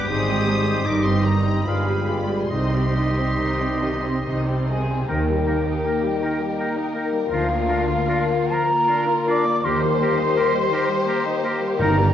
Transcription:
Already playing: harp G2 D3 B3 G4 D5, viola section B3, violin section G4, clarinet G4
0.09 double bass section G#1, cello section G#2, harp G#2, french horn section G3 C4, viola section G#3 D#4, violin section G#4 C5 D#6, oboe C5
0.28 viola section C4 G#4, violin section G4 D#5
0.35 harp D#4
0.46 viola section G#3 D#4, violin section G#4 C5
0.59 harp G4 C5
0.65 viola section C4 G#4, violin section G4 D#5
0.84 double bass section G1, cello section G2, harp G2, viola section D#3 D#4, french horn section G3 D#4, violin section D#4 C5 D6, oboe D#5
1.02 viola section G3 C4, violin section G4 D#5 C6
1.13 harp D#4
1.24 viola section D#3 D#4, violin section D#4 C5 A#5
1.40 harp G4 C5
1.45 viola section G3 C4, violin section G4 D#5
1.65 double bass section G1, harp G2, cello section G2, viola section G#3 F4, french horn section G#3 F4, violin section G4 D5 B5, clarinet G#4, oboe F5
1.88 viola section G3 G4, violin section G#4 B4
1.95 harp F4
2.08 viola section G#3 F4, violin section G4 D5
2.23 harp G#4 D5
2.29 viola section G3 G4, violin section G#4 B4
2.48 double bass section C2, cello section C3, harp C3, viola section D#3 D#4, french horn section G3 D#4, clarinet G4, oboe D#5, violin section C6
2.52 violin section C5 D#5
2.74 viola section G3 C4, violin section G4 C5
2.81 harp D#4
2.96 viola section D#3 D#4, violin section C5 D#5
3.10 harp G3
3.17 viola section G3 C4, violin section G4 C5
3.39 double bass section C2, cello section C3, viola section D#3 D#4, harp D#4, violin section C5 D#5
3.60 viola section G3 C4, violin section G4 C5
3.81 viola section D#3 D#4, violin section C5 D#5
3.96 harp D#4
4.03 viola section G3 C4, violin section G4 C5
4.23 double bass section C2, cello section C3, viola section D#3 D#4, violin section C5 D#5, harp C5
4.45 viola section G3 C4, violin section G4 C5
4.54 harp D#4
4.66 viola section D#3 D#4, violin section G#4 C5 D#5, flute G#5
4.83 harp G4
4.88 viola section G3 C4, violin section G4 C5
5.07 double bass section D#2, cello section D#2, harp D#3, viola section D#3 A#3, french horn section A#3 D#4, clarinet D#4, violin section G4 A#4, oboe A#4, flute G5
5.28 viola section G3, harp A#3
5.46 viola section A#3, clarinet D#4, harp D#4, oboe A#4
5.67 viola section D#4, harp A#4
5.84 viola section A#3, clarinet D#4, harp D#4, oboe A#4
6.03 viola section G3
6.21 viola section D#3, clarinet D#4, harp A#5
6.25 oboe A#4
6.40 viola section G3, harp D#5
6.59 viola section A#3, clarinet D#4, oboe A#4, harp A#5
6.76 viola section D#4, harp D#5
6.95 viola section A#3, clarinet D#4, oboe A#4, harp A#4
7.12 viola section G3, harp D#4
7.30 cello section D2, double bass section D2, harp D3, viola section F3, violin section F4, french horn section F4, clarinet F4, oboe A#4, flute F5
7.49 viola section A#3, harp D4
7.68 harp A#3, viola section D4, clarinet F4, oboe A#4
7.88 viola section F4, harp F4
8.08 viola section D4, clarinet F4, harp A#4, oboe A#4
8.29 viola section A#3, harp F4
8.49 viola section F3, clarinet F4, violin section A#4, oboe A#4, harp F5, flute A#5
8.70 viola section A#3
8.87 viola section D4, clarinet F4, oboe A#4, harp F5
9.08 viola section F4, harp A#4
9.27 viola section D4, harp F4, clarinet F4, oboe A#4, violin section D5, flute D6
9.45 viola section A#3, harp A#3
9.64 double bass section D#2, cello section D#2, harp D#3, viola section D#3 A#3, french horn section A#3 G4, clarinet G4, violin section G4 C5, oboe A#4, flute C6
9.83 harp G3, viola section G3
10.00 viola section A#3, harp D#4, clarinet G4, oboe A#4
10.18 viola section D#4, harp A#4
10.36 viola section A#3, harp G4, clarinet G4, oboe A#4
10.53 viola section G3, harp D#5
10.72 viola section D#3, clarinet G4, oboe A#4, harp A#5
10.90 viola section G3, harp G5
11.06 viola section A#3, clarinet G4, oboe A#4, harp A#5
11.25 viola section D#4, harp D#5
11.42 viola section A#3, harp G4, clarinet G4, oboe A#4
11.60 viola section G3, harp A#4
11.79 double bass section G1, timpani G2, cello section G2, harp G2, viola section D#3, clarinet D#4, french horn section D#4, violin section A#4, oboe A#4, flute A#5
11.97 harp D#3, viola section G3

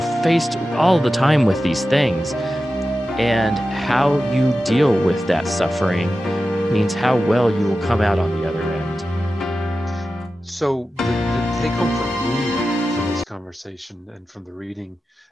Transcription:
Already playing: cello section A#2, grand piano C3 A#3 C4 D4 F4 G4 A#4, string section D3 C4 F4 A#4, soft synth lead F5
0.71 grand piano A#3 C4 D4 G4, soft synth lead D5
1.51 cello section C2, string section C3 G4, grand piano C3 C4 D4 D#4 G4, soft synth lead C5
2.11 cello section D2
2.30 grand piano C4 D#4 G4, soft synth lead D#5
2.70 cello section C2
3.08 cello section C2, grand piano C4 D4 D#4 F4
3.12 soft synth lead G5
3.83 soft synth lead D#5
3.88 grand piano C4 D4 D#4 G4, soft synth lead D5
4.67 grand piano G2 A3 D4 F4 G4, cello section G2, string section F3 A#3, soft synth lead A#4
4.74 grand piano A#3
5.27 cello section F2
5.45 grand piano A#3 D4 F4 G4, soft synth lead D5
5.86 cello section G2, soft synth lead C5
6.24 cello section G2, grand piano A#3 D4 F4 G4, soft synth lead A#4
7.03 grand piano A#3 D4 F4 G4
7.47 soft synth lead A4
7.82 cello section F2, grand piano G3 C4 F4 G4, string section G3 C4, soft synth lead G4
8.43 cello section D#2
8.60 grand piano G3 C4 F4 G4
9.02 cello section F2
9.40 cello section F2, grand piano G3 C4 F4 G4
10.99 grand piano A#2 F3 A#3 C4 D4 F4, cello section A#2, string section F4 C5 D5 A#5, violin section C6, impact
11.59 cello section A#2
11.78 grand piano F3 A#3 C4 D4 G4, soft synth lead A#3
12.19 cello section A#2, soft synth lead C4
12.57 grand piano F3 A#3 C4 D4 F4, soft synth lead D4
12.97 cello section F2, grand piano F3 A#3 C4 D4 G4

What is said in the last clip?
faced all the time with these things and how you deal with that suffering means how well you will come out on the other end. So the the take home for me from this conversation and from the reading,